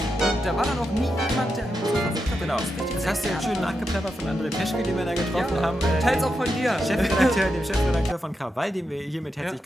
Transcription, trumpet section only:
0, 0, Header, 1, 2, 480
1, 0, Start_track
1, 0, Key_signature, -6, "minor"
1, 0, Tempo, 322581
1, 1457, Time_signature, 4, 2, 24, 8
1, 12081, End_track
2, 0, Start_track
2, 0, Title_t, "Trumpet section"
2, 0, Program_c, 0, 61
2, 295, Note_on_c, 0, 75, 89
2, 298, Note_on_c, 0, 73, 83
2, 298, Note_on_c, 0, 78, 109
2, 300, Note_on_c, 0, 70, 93
2, 425, Note_off_c, 0, 75, 0
2, 427, Note_off_c, 0, 73, 0
2, 427, Note_off_c, 0, 78, 0
2, 428, Note_off_c, 0, 70, 0
2, 1731, Note_on_c, 0, 69, 91
2, 1732, Note_on_c, 0, 71, 79
2, 1732, Note_on_c, 0, 73, 81
2, 1736, Note_on_c, 0, 79, 101
2, 1864, Note_off_c, 0, 69, 0
2, 1864, Note_off_c, 0, 71, 0
2, 1864, Note_off_c, 0, 73, 0
2, 1867, Note_off_c, 0, 79, 0
2, 2886, Note_on_c, 0, 68, 77
2, 2886, Note_on_c, 0, 74, 65
2, 2886, Note_on_c, 0, 77, 89
2, 2887, Note_on_c, 0, 70, 65
2, 3091, Note_off_c, 0, 77, 0
2, 3092, Note_off_c, 0, 68, 0
2, 3092, Note_off_c, 0, 70, 0
2, 3092, Note_off_c, 0, 74, 0
2, 12081, End_track
0, 0, End_of_file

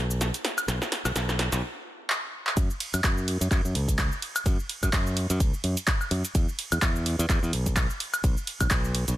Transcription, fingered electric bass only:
0, 0, Header, 1, 3, 480
1, 0, Start_track
1, 0, Tempo, 472441
1, 690, Time_signature, 4, 2, 24, 8
1, 9323, End_track
2, 0, Start_track
2, 0, Title_t, "Fingered electric bass"
2, 0, Program_c, 0, 33
2, 0, Note_on_c, 0, 35, 90
2, 302, Note_off_c, 0, 35, 0
2, 691, Note_on_c, 0, 35, 102
2, 798, Note_off_c, 0, 35, 0
2, 1067, Note_on_c, 0, 35, 99
2, 1149, Note_off_c, 0, 35, 0
2, 1172, Note_on_c, 0, 35, 87
2, 1502, Note_off_c, 0, 35, 0
2, 1548, Note_on_c, 0, 35, 97
2, 1629, Note_off_c, 0, 35, 0
2, 2610, Note_on_c, 0, 42, 100
2, 2717, Note_off_c, 0, 42, 0
2, 2985, Note_on_c, 0, 42, 92
2, 3068, Note_off_c, 0, 42, 0
2, 3088, Note_on_c, 0, 42, 89
2, 3420, Note_off_c, 0, 42, 0
2, 3463, Note_on_c, 0, 42, 97
2, 3547, Note_off_c, 0, 42, 0
2, 3569, Note_on_c, 0, 42, 101
2, 3677, Note_off_c, 0, 42, 0
2, 3707, Note_on_c, 0, 42, 100
2, 3789, Note_off_c, 0, 42, 0
2, 3812, Note_on_c, 0, 37, 92
2, 4142, Note_off_c, 0, 37, 0
2, 4528, Note_on_c, 0, 42, 107
2, 4637, Note_off_c, 0, 42, 0
2, 4904, Note_on_c, 0, 42, 97
2, 4988, Note_off_c, 0, 42, 0
2, 5009, Note_on_c, 0, 42, 91
2, 5340, Note_off_c, 0, 42, 0
2, 5385, Note_on_c, 0, 42, 96
2, 5468, Note_off_c, 0, 42, 0
2, 5488, Note_on_c, 0, 37, 85
2, 5597, Note_off_c, 0, 37, 0
2, 5728, Note_on_c, 0, 42, 90
2, 5837, Note_off_c, 0, 42, 0
2, 6208, Note_on_c, 0, 42, 100
2, 6317, Note_off_c, 0, 42, 0
2, 6451, Note_on_c, 0, 40, 103
2, 6558, Note_off_c, 0, 40, 0
2, 6828, Note_on_c, 0, 40, 95
2, 6910, Note_off_c, 0, 40, 0
2, 6929, Note_on_c, 0, 40, 88
2, 7260, Note_off_c, 0, 40, 0
2, 7306, Note_on_c, 0, 40, 100
2, 7388, Note_off_c, 0, 40, 0
2, 7546, Note_on_c, 0, 40, 107
2, 7629, Note_off_c, 0, 40, 0
2, 7651, Note_on_c, 0, 35, 93
2, 7981, Note_off_c, 0, 35, 0
2, 8369, Note_on_c, 0, 35, 104
2, 8477, Note_off_c, 0, 35, 0
2, 8745, Note_on_c, 0, 35, 96
2, 8828, Note_off_c, 0, 35, 0
2, 8848, Note_on_c, 0, 35, 87
2, 9180, Note_off_c, 0, 35, 0
2, 9225, Note_on_c, 0, 35, 101
2, 9308, Note_off_c, 0, 35, 0
2, 9323, End_track
3, 0, Start_track
3, 0, Title_t, "Muted fingered electric bass strokes"
3, 5622, Note_on_c, 9, 29, 45
3, 5724, Note_off_c, 9, 29, 0
3, 9323, End_track
0, 0, End_of_file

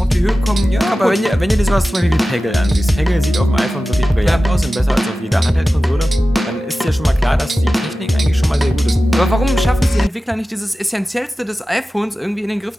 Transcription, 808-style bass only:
0, 0, Header, 1, 2, 480
1, 0, Start_track
1, 0, Tempo, 346821
1, 155, Time_signature, 4, 2, 24, 8
1, 13934, End_track
2, 0, Start_track
2, 0, Title_t, "808-style bass"
2, 0, Program_c, 0, 38
2, 0, Note_on_c, 0, 29, 96
2, 530, Note_on_c, 0, 32, 90
2, 551, Note_off_c, 0, 29, 0
2, 860, Note_off_c, 0, 32, 0
2, 875, Note_on_c, 0, 32, 79
2, 1099, Note_off_c, 0, 32, 0
2, 2076, Note_on_c, 0, 27, 101
2, 2543, Note_off_c, 0, 27, 0
2, 2796, Note_on_c, 0, 37, 83
2, 3020, Note_off_c, 0, 37, 0
2, 3518, Note_on_c, 0, 34, 97
2, 4375, Note_on_c, 0, 37, 90
2, 4395, Note_off_c, 0, 34, 0
2, 4702, Note_off_c, 0, 37, 0
2, 4717, Note_on_c, 0, 37, 84
2, 4940, Note_off_c, 0, 37, 0
2, 5437, Note_on_c, 0, 31, 100
2, 5903, Note_off_c, 0, 31, 0
2, 5916, Note_on_c, 0, 32, 96
2, 6383, Note_off_c, 0, 32, 0
2, 6639, Note_on_c, 0, 30, 84
2, 6861, Note_off_c, 0, 30, 0
2, 7357, Note_on_c, 0, 39, 96
2, 8217, Note_on_c, 0, 30, 90
2, 8238, Note_off_c, 0, 39, 0
2, 8544, Note_off_c, 0, 30, 0
2, 8556, Note_on_c, 0, 30, 81
2, 8780, Note_off_c, 0, 30, 0
2, 9756, Note_on_c, 0, 30, 97
2, 10223, Note_off_c, 0, 30, 0
2, 10475, Note_on_c, 0, 37, 83
2, 10699, Note_off_c, 0, 37, 0
2, 11194, Note_on_c, 0, 37, 96
2, 12036, Note_off_c, 0, 37, 0
2, 12055, Note_on_c, 0, 37, 90
2, 12383, Note_off_c, 0, 37, 0
2, 12397, Note_on_c, 0, 37, 83
2, 12871, Note_on_c, 0, 30, 81
2, 12891, Note_off_c, 0, 37, 0
2, 13580, Note_off_c, 0, 30, 0
2, 13592, Note_on_c, 0, 34, 99
2, 13934, Note_off_c, 0, 34, 0
2, 13934, End_track
0, 0, End_of_file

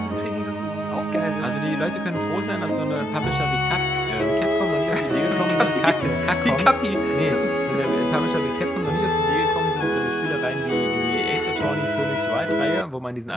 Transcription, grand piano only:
0, 0, Header, 1, 2, 480
1, 0, Start_track
1, 0, Key_signature, 4, "minor"
1, 0, Tempo, 1013514
1, 52, Time_signature, 3, 2, 24, 8
1, 1012, Tempo, 1086957
1, 1492, Tempo, 961538
1, 1972, Tempo, 917431
1, 3892, Tempo, 998336
1, 4372, Tempo, 943396
1, 4852, Tempo, 890208
1, 6481, End_track
2, 0, Start_track
2, 0, Title_t, "Grand piano"
2, 0, Program_c, 0, 0
2, 0, Control_c, 0, 64, 127
2, 0, Note_on_c, 0, 42, 62
2, 0, Note_on_c, 0, 63, 45
2, 0, Note_on_c, 0, 75, 47
2, 56, Note_on_c, 0, 44, 55
2, 63, Note_off_c, 0, 75, 0
2, 63, Control_c, 0, 64, 0
2, 64, Note_off_c, 0, 42, 0
2, 67, Note_off_c, 0, 63, 0
2, 153, Control_c, 0, 64, 127
2, 299, Note_on_c, 0, 51, 41
2, 542, Note_on_c, 0, 63, 43
2, 542, Note_on_c, 0, 75, 49
2, 680, Note_off_c, 0, 51, 0
2, 758, Note_off_c, 0, 63, 0
2, 758, Note_off_c, 0, 75, 0
2, 782, Note_on_c, 0, 61, 41
2, 996, Note_off_c, 0, 44, 0
2, 1016, Note_off_c, 0, 61, 0
2, 1016, Note_on_c, 0, 44, 58
2, 1022, Control_c, 0, 64, 0
2, 1110, Control_c, 0, 64, 127
2, 1257, Note_on_c, 0, 63, 41
2, 1259, Note_on_c, 0, 75, 47
2, 1477, Note_off_c, 0, 63, 0
2, 1478, Note_off_c, 0, 75, 0
2, 1480, Note_off_c, 0, 44, 0
2, 1497, Note_on_c, 0, 37, 65
2, 1501, Control_c, 0, 64, 0
2, 1594, Control_c, 0, 64, 127
2, 1961, Note_off_c, 0, 37, 0
2, 1977, Note_on_c, 0, 56, 51
2, 1977, Note_on_c, 0, 64, 53
2, 1980, Note_on_c, 0, 73, 58
2, 2430, Note_off_c, 0, 56, 0
2, 2430, Note_off_c, 0, 64, 0
2, 2432, Note_off_c, 0, 73, 0
2, 2451, Note_on_c, 0, 56, 49
2, 2454, Note_on_c, 0, 64, 52
2, 2455, Note_on_c, 0, 73, 58
2, 2907, Note_off_c, 0, 56, 0
2, 2908, Note_off_c, 0, 64, 0
2, 2909, Note_off_c, 0, 73, 0
2, 2932, Note_on_c, 0, 40, 57
2, 2937, Control_c, 0, 64, 0
2, 3008, Control_c, 0, 64, 127
2, 3397, Note_off_c, 0, 40, 0
2, 3413, Note_on_c, 0, 56, 47
2, 3415, Note_on_c, 0, 64, 48
2, 3418, Note_on_c, 0, 73, 51
2, 3873, Note_off_c, 0, 56, 0
2, 3874, Note_off_c, 0, 64, 0
2, 3875, Note_off_c, 0, 73, 0
2, 3895, Note_on_c, 0, 56, 50
2, 3898, Note_on_c, 0, 64, 48
2, 3900, Note_on_c, 0, 73, 51
2, 4354, Note_off_c, 0, 56, 0
2, 4355, Note_off_c, 0, 64, 0
2, 4356, Note_off_c, 0, 73, 0
2, 4381, Control_c, 0, 64, 0
2, 4381, Note_on_c, 0, 40, 60
2, 4454, Control_c, 0, 64, 127
2, 4842, Note_off_c, 0, 40, 0
2, 4863, Note_on_c, 0, 56, 47
2, 4865, Note_on_c, 0, 71, 54
2, 4866, Note_on_c, 0, 64, 49
2, 5319, Note_off_c, 0, 56, 0
2, 5320, Note_off_c, 0, 71, 0
2, 5321, Note_off_c, 0, 64, 0
2, 5346, Note_on_c, 0, 56, 48
2, 5347, Note_on_c, 0, 64, 49
2, 5350, Note_on_c, 0, 71, 53
2, 5797, Note_off_c, 0, 56, 0
2, 5797, Note_off_c, 0, 64, 0
2, 5799, Note_off_c, 0, 71, 0
2, 5818, Note_on_c, 0, 44, 63
2, 5823, Control_c, 0, 64, 0
2, 5920, Control_c, 0, 64, 127
2, 6282, Note_off_c, 0, 44, 0
2, 6299, Note_on_c, 0, 56, 49
2, 6303, Note_on_c, 0, 64, 49
2, 6305, Note_on_c, 0, 71, 53
2, 6481, Note_off_c, 0, 56, 0
2, 6481, Note_off_c, 0, 64, 0
2, 6481, Note_off_c, 0, 71, 0
2, 6481, End_track
0, 0, End_of_file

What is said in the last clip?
zu kriegen, dass es auch geil ist? Also die Leute können froh sein, dass so eine Publisher wie, Cap, äh, wie Capcom noch nicht auf die Idee gekommen sind. Kacke, die Capcom. Kappi. Nee, so eine Publisher wie Capcom noch nicht auf die Idee gekommen sind, so eine Spielereien wie die Ace Attorney Phoenix Wright Reihe, wo man diesen Ja.